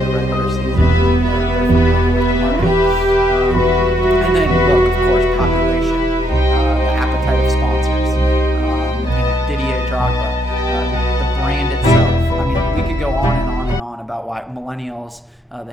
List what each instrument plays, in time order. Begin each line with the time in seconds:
Already playing: double bass section C2, sub bass C2, cello section G3, viola section G4, violin section C5 D#5
0.32 grand piano D#6
0.77 sub bass E1, double bass section E2, timpani E2, cello section B3, viola section G4, violin section B4 E5
1.24 viola section G4, violin section B4 E5
1.69 double bass section E2, viola section G4, violin section B4 E5
2.15 viola section G4, violin section B4 E5
2.60 double bass section E2, viola section G4, cello section G4, violin section B4 E5
3.08 viola section G4, violin section B4 E5
3.54 sub bass E1, double bass section E2, viola section G3, cello section F#4, violin section B4 E5, grand piano B4 B5
4.00 viola section G3, violin section B4 E5
4.45 double bass section E2, viola section G3, violin section B4 E5
4.91 viola section G3, violin section B4 E5
5.38 double bass section E2, cello section E4, viola section G4, violin section B4 E5
5.85 viola section G4, violin section B4 E5
6.31 sub bass C2, double bass section C2, cello section D#4, viola section G4, violin section C5 G5
6.77 viola section G4, violin section C5 G5
7.22 double bass section C2, viola section G4, violin section C5 G5
7.68 viola section G4, violin section C5 G5
8.13 double bass section C2, viola section G4, violin section C5 G5
8.60 viola section G4, violin section C5 G5
9.07 sub bass B1, double bass section B1, cello section B3, viola section B4, violin section D#5 A5
9.53 viola section B4, violin section D#5 A5
10.00 double bass section B1, viola section B4, violin section D#5 A5, grand piano A5
10.46 viola section G4 B4, violin section D#5 G5 A5
10.91 double bass section B1, viola section F#4 B4, violin section D#5 F#5 A5
11.37 viola section B4, violin section D#5 A5
11.84 double bass section E1, sub bass E1, cello section E2, violin section G3 E5, viola section E4, sub drop, triangle
12.06 cello section E2, violin section G3 B3
12.30 double bass section E1, cello section E2, violin section G3, grand piano B4 B5
12.54 cello section E2, violin section G3
12.77 double bass section E1, cello section E2, violin section G3 B3
13.23 double bass section E1, cello section E2, violin section G3
13.69 double bass section E1, cello section E2, violin section G3 F#5, viola section F#4